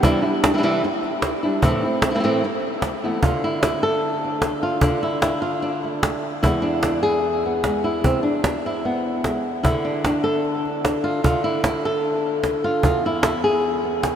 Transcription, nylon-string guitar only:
0.03 C3 E3 G3 D4 E4
0.22 G3 D4 E4
0.43 G3 D4 E4
0.54 E3 G3 D4 E4
0.58 E3 G3 D4 E4
0.63 C3 E3 G3 D4 E4
0.84 muted nylon-string guitar stroke
1.43 G3 D4 E4
1.62 A2 E3 A3 C4 E4
1.83 A3 C4 E4
2.03 A3 C4 E4
2.10 E3 A3 C4 E4
2.15 E3 A3 C4 E4
2.19 E3 A3 C4 E4
2.24 A2 E3 A3 C4 E4
2.44 muted nylon-string guitar stroke
3.04 E3 A3 B3 E4
3.22 D3 F4
3.44 E4
3.63 E4
3.83 A4
4.24 D4
4.63 F4
4.82 D3 D4
5.03 E4
5.22 E4
5.42 F4
5.62 D4
5.84 A3
6.04 A3
6.43 E2 E3 G#3 B3 E4
6.62 D4
6.82 D4
7.03 G#4
7.46 B3
7.66 G#3 B3
7.84 E4
8.04 E2 C4
8.23 D4
8.44 D4
8.66 E4
8.85 B3
9.26 G#3
9.63 D3 E4
9.85 D4
10.06 D4
10.24 A4
10.85 D4
11.04 F4
11.23 D3 F4
11.44 E4
11.65 E4
11.85 A4
12.64 F4
12.85 E2 F4
13.06 E4
13.24 E4
13.44 G#4
13.85 B3

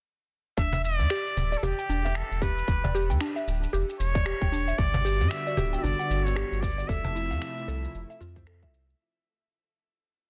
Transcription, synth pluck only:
0.58 D4
0.73 E5
1.10 G4
1.52 D5
1.63 G4
1.79 G5
1.89 D4
2.05 E5
2.42 G4
2.84 D5
2.95 G4
3.10 G5
3.21 D4
3.36 E5
3.73 G4
4.15 D5
4.26 G4
4.41 G5
4.52 D4
4.68 E5
5.05 G4
5.47 D5
5.57 G4
5.73 G5
5.84 D4
5.99 F#5
6.36 G4
6.78 D5
6.89 A4
7.04 A5
7.15 E4
7.31 F5
7.68 A4
8.10 E5
8.21 F4
8.36 C5
8.47 A4
8.63 E5

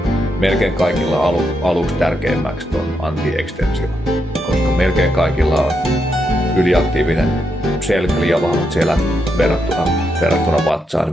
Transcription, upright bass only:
0.05 G1
0.93 D2
1.83 G#1
2.72 E2
3.61 A1
4.49 A#1
4.95 C2
5.39 D2
5.83 C2
6.29 A#1
6.73 A1
7.18 G1
8.07 D2
8.96 A1
9.85 E2

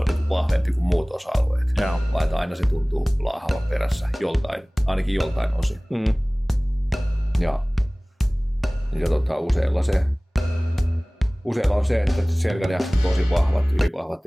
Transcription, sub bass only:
0.07 D2
0.50 B1
1.35 B1
1.78 A1
2.21 E1
2.64 F#1
3.07 F#1
3.50 A1
3.92 A1
4.78 F#1
5.21 A1
6.07 E1
6.50 F#1
6.93 G#1
7.35 E1
8.21 E1
8.64 E1
9.07 B1
9.50 C#2
9.93 C#2
10.36 E2
10.79 E2
11.65 C#2
12.08 E2
12.94 B1
13.37 C#2
13.80 B1

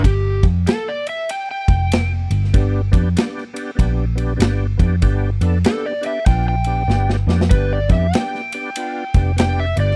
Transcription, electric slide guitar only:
0.05 G4
0.68 A4
0.88 D5
1.09 E5
1.31 G5
1.51 G5
5.66 A4
5.86 D5
6.06 E5
6.27 G5
6.49 G5
7.50 B4
7.73 D5
7.93 E5
8.15 G5
9.39 G5
9.60 E5
9.80 D5

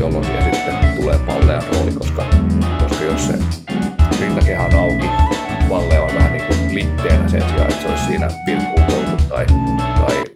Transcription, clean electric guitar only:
0.22 D4 A4 C#5 E5
0.53 D4 A4 C#5 E5
0.71 D4 A4 C#5 E5
1.29 D4 A4 C#5 F#5
1.61 D4 A4 C#5 E5
2.20 D4 A4 C#5 E5
2.62 D4 F#4 G#4 E5
2.91 D4 F#4 G#4 E5
3.09 D4 F#4 G#4 E5
3.68 D4 F#4 G#4 F#5
3.99 D4 F#4 G#4 E5
4.11 D4 F#4 G#4 E5
4.99 D4 A4 C#5 E5
5.30 D4 A4 C#5 E5
5.48 D4 A4 C#5 E5
6.08 D4 A4 C#5 F#5
6.39 D4 A4 C#5 E5
6.98 D4 A4 C#5 E5
7.40 D4 F#4 G#4 E5
7.70 D4 F#4 G#4 E5
7.88 D4 F#4 G#4 E5
8.48 D4 F#4 G#4 F#5
8.77 D4 F#4 G#4 E5
8.88 D4 F#4 G#4 E5
9.78 D4 A4 C#5 E5
10.08 D4 A4 C#5 E5

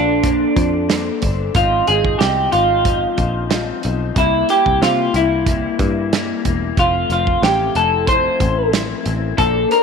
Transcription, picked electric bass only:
Already playing: A#1
0.56 F2
1.23 G1
1.55 G#1
1.88 G#1
2.21 C2
2.53 G#1
3.18 A#1
3.85 B1
4.16 C2
4.66 C2
4.82 C3
5.14 C2
5.79 G2
6.45 E1
6.77 F1
7.10 F1
7.42 A1
7.75 F1
8.40 A1
9.06 A1
9.38 A#1

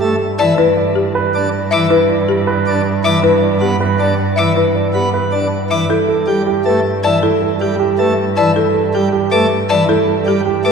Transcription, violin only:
0.39 A5
1.72 D6
3.04 D6
4.37 D6
5.71 D6
7.03 A5
8.37 A5
9.32 D6
9.69 A5
10.65 D6

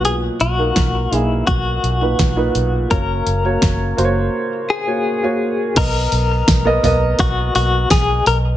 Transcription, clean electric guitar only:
0.05 G#4
0.41 F#4
1.18 E4
1.47 F#4
2.91 A#4
4.70 G#4
5.77 A#4
7.20 F#4
7.56 F#4
7.91 G#4
8.27 A#4

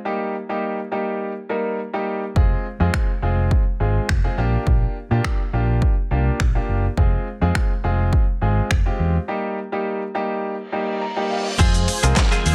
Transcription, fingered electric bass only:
2.36 F1
2.80 F2
3.23 F1
3.80 G#1
4.09 F1
4.38 A#1
4.67 A#1
5.11 A#2
5.53 A#1
6.11 C2
6.40 A#1
6.69 F#1
6.97 F1
7.42 F2
7.84 F1
8.42 G#1
8.71 F1
8.99 E2
11.59 F2
12.03 C2
12.46 D#2

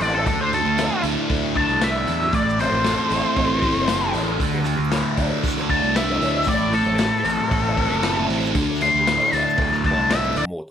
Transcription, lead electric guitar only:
0.02 D5
0.14 A4
0.27 A4
0.41 C5
0.54 A4
1.57 A5
1.84 E5
2.34 D5
2.61 C5
5.70 A5
5.96 E5
6.49 D5
6.74 A4
8.82 C6
9.34 A5
9.86 A5
10.10 E5
10.38 D5

